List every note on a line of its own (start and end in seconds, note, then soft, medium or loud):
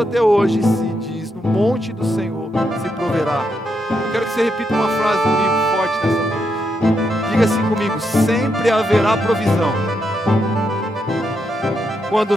0.36 0.54 A2 medium
0.36 0.55 C3 medium
0.36 0.55 E3 medium
0.36 0.55 A3 medium
0.36 0.55 B3 medium
0.36 0.55 E4 medium
0.62 0.72 A2 medium
0.62 0.73 C3 medium
0.62 0.73 E3 medium
0.62 0.73 A3 medium
0.62 0.73 B3 medium
0.62 0.73 E4 medium
1.43 1.62 A2 medium
1.43 1.62 C3 medium
1.43 1.62 E3 medium
1.43 1.63 A3 medium
1.43 1.63 B3 medium
1.43 1.63 E4 medium
2.00 2.18 A2 medium
2.00 2.18 C3 medium
2.00 2.18 E3 medium
2.00 2.18 A3 medium
2.00 2.19 B3 medium
2.00 2.19 E4 medium
2.54 2.64 C3 medium
2.54 2.64 E3 medium
2.54 2.64 G3 medium
2.54 2.65 C4 loud
2.54 2.65 E4 medium
2.54 2.62 C5 medium
2.54 2.63 E5 medium
2.71 2.77 D5 medium
2.71 2.77 F5 medium
2.84 2.90 E5 medium
2.84 2.90 G5 medium
2.98 3.10 D5 medium
2.98 3.11 F5 medium
3.08 3.18 C3 medium
3.08 3.18 E3 medium
3.08 3.19 G3 medium
3.08 3.19 C4 medium
3.08 3.19 E4 loud
3.08 3.24 C5 medium
3.08 3.24 E5 medium
3.26 3.37 B4 medium
3.26 3.37 D5 medium
3.38 3.47 A4 medium
3.38 3.47 C5 medium
3.49 3.57 G4 medium
3.49 3.57 B4 medium
3.49 3.51 C5 medium
3.65 4.68 G#4 medium
3.65 4.75 C5 medium
3.90 3.99 F2 medium
3.90 4.00 C3 medium
3.90 4.00 F3 medium
3.90 4.00 G#3 medium
3.90 4.00 C4 medium
3.90 4.00 F4 medium
4.70 4.79 D3 medium
4.70 4.80 A3 medium
4.70 4.80 C4 medium
4.70 4.80 F#4 medium
4.70 5.73 A4 medium
4.70 6.34 D5 loud
5.24 5.33 D3 medium
5.24 5.33 A3 medium
5.24 5.34 C4 medium
5.24 5.34 F#4 loud
6.03 6.12 E2 medium
6.03 6.12 B2 medium
6.03 6.12 E3 medium
6.03 6.12 G#3 medium
6.03 6.12 B3 medium
6.03 6.12 E4 medium
6.30 6.79 E4 medium
6.30 6.79 G#4 medium
6.81 6.90 E2 medium
6.81 6.90 A2 medium
6.81 6.91 E3 medium
6.81 6.91 A3 medium
6.81 6.91 C4 loud
6.81 6.91 E4 loud
6.81 6.89 C5 medium
6.81 6.89 E5 medium
6.97 7.08 B4 medium
6.97 7.08 D5 medium
7.09 7.21 C5 medium
7.09 7.22 E5 medium
7.23 7.34 D5 medium
7.23 7.34 F5 medium
7.34 7.43 E2 medium
7.34 7.43 A2 medium
7.34 7.43 E3 medium
7.34 7.43 A3 loud
7.34 7.43 C4 loud
7.34 7.43 E4 loud
7.34 7.48 C5 medium
7.34 7.48 E5 medium
7.50 7.61 B4 medium
7.50 7.62 D5 medium
7.62 7.68 A4 medium
7.62 7.68 C5 medium
7.75 7.87 C5 medium
7.75 7.87 E5 medium
7.88 7.94 A4 medium
7.88 7.94 D5 loud
8.02 8.14 C5 medium
8.02 8.14 E5 medium
8.13 8.22 F2 medium
8.13 8.23 A2 medium
8.13 8.23 D3 medium
8.13 8.23 A3 medium
8.13 8.23 D4 loud
8.13 8.23 F4 medium
8.13 8.21 D5 medium
8.13 8.20 F5 loud
8.28 8.40 B4 medium
8.28 8.41 D5 medium
8.41 8.47 A4 medium
8.41 8.47 E5 medium
8.53 8.66 D5 medium
8.53 8.67 F5 loud
8.66 8.79 E5 medium
8.66 8.80 G5 medium
8.80 8.93 D5 medium
8.80 8.93 F5 loud
8.92 9.02 G2 loud
8.92 9.02 C3 medium
8.92 9.02 E3 medium
8.92 9.02 G3 medium
8.92 9.02 C4 medium
8.92 9.02 E4 loud
8.92 9.06 C5 medium
8.92 9.05 E5 loud
9.07 9.19 D5 medium
9.07 9.20 F5 loud
9.20 9.33 E5 medium
9.20 9.33 G5 medium
9.33 9.46 D5 medium
9.33 9.47 F5 medium
9.45 9.55 G2 loud
9.45 9.55 C3 medium
9.45 9.56 E3 medium
9.45 9.56 G3 loud
9.45 9.56 C4 loud
9.45 9.56 E4 medium
9.45 9.54 C5 medium
9.45 9.53 E5 medium
9.61 9.73 B4 medium
9.61 9.73 D5 medium
9.73 9.86 A4 medium
9.73 9.87 C5 medium
9.87 9.94 B4 medium
9.87 9.93 D5 medium
10.01 10.13 B4 medium
10.01 10.15 E5 medium
10.14 10.27 B4 medium
10.14 10.28 D5 medium
10.26 10.36 G2 medium
10.26 10.36 A2 medium
10.26 10.36 D3 loud
10.26 10.36 G3 medium
10.26 10.36 B3 medium
10.26 10.36 G4 loud
10.26 10.34 A4 medium
10.26 10.34 C5 medium
10.41 10.54 G4 medium
10.41 10.53 B4 medium
10.55 10.67 D4 medium
10.55 10.67 A4 medium
10.68 10.81 G4 medium
10.68 10.81 B4 medium
10.81 10.88 A4 medium
10.81 10.87 C5 medium
10.95 11.02 B4 medium
10.95 11.01 D5 medium
11.07 11.17 C3 medium
11.07 11.17 E3 medium
11.07 11.17 G3 medium
11.07 11.18 C4 medium
11.07 11.18 E4 medium
11.07 11.21 C5 medium
11.07 11.21 E5 loud
11.22 11.35 D5 medium
11.22 11.36 F5 medium
11.35 11.48 C5 medium
11.35 11.49 E5 medium
11.48 11.61 D5 medium
11.48 11.62 F5 medium
11.62 11.71 C3 medium
11.62 11.72 E3 medium
11.62 11.72 G3 loud
11.62 11.72 C4 medium
11.62 11.72 E4 medium
11.62 11.68 E5 medium
11.62 11.68 G5 loud
11.75 11.88 D5 medium
11.75 11.88 F5 medium
11.88 11.96 E5 medium
11.88 11.95 G5 medium
12.02 12.09 C5 medium
12.02 12.08 E5 loud
12.16 12.22 C5 medium
12.16 12.22 F5 loud
12.28 12.36 E5 medium
12.28 12.34 G5 medium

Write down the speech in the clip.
até hoje se diz, no monte do Senhor se proverá. Eu quero que você repita uma frase comigo forte nessa noite. Diga assim comigo: sempre haverá provisão. Quando o